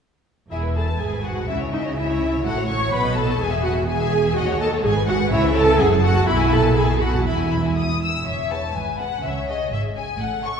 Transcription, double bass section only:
0.51 E1
1.00 G#1
1.48 C#2
2.46 A1
2.94 B1
3.40 E1
4.37 D#2
4.84 G#1
5.33 C#2
5.80 F#1
6.28 B1
7.26 E1
8.25 E1
8.74 G#1
9.24 C#2
9.72 G#1
10.20 A1

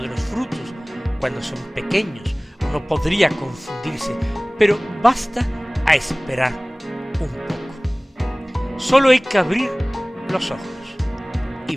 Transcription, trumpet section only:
2.62 F#4 G#4 B4
3.67 F#4 G#4 B4
8.19 F#4 G#4 B4
9.25 F#4 G#4 B4

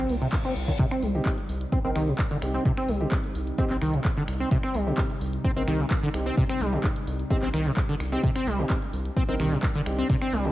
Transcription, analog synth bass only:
0.09 C2
0.56 C2
1.03 C2
1.49 C2
1.84 A#1
1.96 C2
2.42 C2
2.89 C2
3.35 C2
3.70 A#1
3.82 C2
4.28 C2
4.75 C2
5.21 C2
5.57 A#1
5.68 C2
6.14 C2
6.61 C2
7.07 C2
7.43 A#1
7.54 C2
8.00 C2
8.47 C2
8.93 C2
9.29 A#1
9.40 C2
9.86 C2
10.33 C2

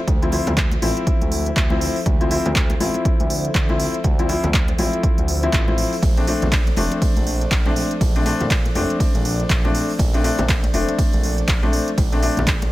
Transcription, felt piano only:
0.22 F3 C4 E4
0.32 F3 C4 E4
0.82 F3 C4 E4
1.71 F3 C4 E4
2.20 F3 C4 E4
2.31 F3 C4 E4
2.80 F3 C4 E4
3.69 F3 C4 E4
4.19 F3 C4 E4
4.29 F3 C4 E4
4.78 F3 C4 E4
5.43 F3 C4 E4
5.68 F3 C4 E4
6.17 A3 C4 D4
6.27 A3 C4 D4
6.77 A3 C4 D4
7.66 A3 C4 D4
8.15 A3 C4 D4
8.26 A3 C4 D4
8.75 A3 C4 D4
9.64 A3 C4 D4
10.14 A3 C4 D4
10.24 A3 C4 D4
10.73 A3 C4 D4
11.63 A3 C4 D4
12.12 A3 C4 D4
12.22 A3 C4 D4

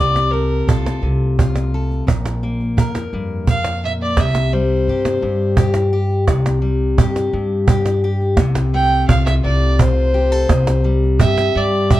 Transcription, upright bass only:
Already playing: C2
0.67 C2
1.02 C2
2.07 A#1
2.77 F2
3.13 F2
4.18 C2
4.88 G2
5.23 G2
6.28 C2
6.98 G2
7.33 G2
8.39 C2
9.09 C2
9.45 C2
10.50 C2
11.20 G2
11.55 G2

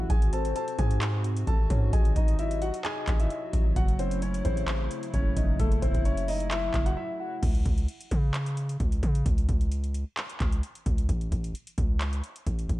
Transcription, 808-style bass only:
0.10 G#1
0.79 G#2
1.47 G#1
1.70 G#2
1.93 G#1
2.16 G#1
3.08 G#1
3.53 G#1
3.76 F#1
4.45 A1
5.14 F#1
5.37 F#1
5.59 F#1
5.82 F#1
5.95 F#1
6.74 F#1
7.43 C#2
7.66 C#2
8.11 C#3
8.80 C#2
9.03 C#3
9.26 C#2
9.49 C#2
10.40 C#2
10.86 C#2
11.09 A1
11.32 A1
11.78 C#2
12.47 A1
12.69 A1

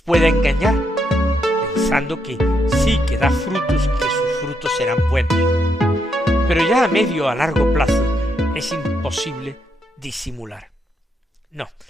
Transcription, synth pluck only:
0.14 B4
0.65 A4
0.97 C#5
1.11 C#5
1.43 A4
2.40 A4
2.72 C#5
3.22 B4
3.55 D5
3.69 D5
4.02 B4
4.66 B4
5.30 B4
5.80 G#4
6.13 C#5
6.27 C#5
6.59 B4
7.56 B4
7.88 C#5
8.39 B4
8.71 C#5
8.85 C#5
9.18 A4
9.82 A4

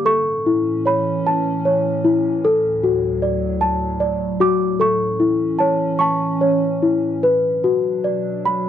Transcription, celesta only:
0.05 A4 C#6
0.46 E4
0.86 C#5 B5
1.27 A5
1.65 C#5
2.04 E4
2.45 A4
2.83 F#4
3.22 D5
3.61 A5
4.00 D5
4.40 F#4 D6
4.80 A4 C#6
5.20 E4
5.59 C#5 A5
5.99 A5 C#6
6.41 C#5
6.83 E4
7.23 B4
7.64 F#4
8.04 D5
8.46 B5

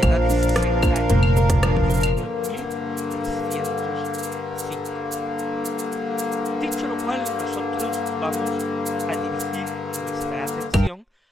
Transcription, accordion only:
Already playing: D4 A#4 F5
2.16 G2 D3 A#3
10.73 D4 A#4 G5

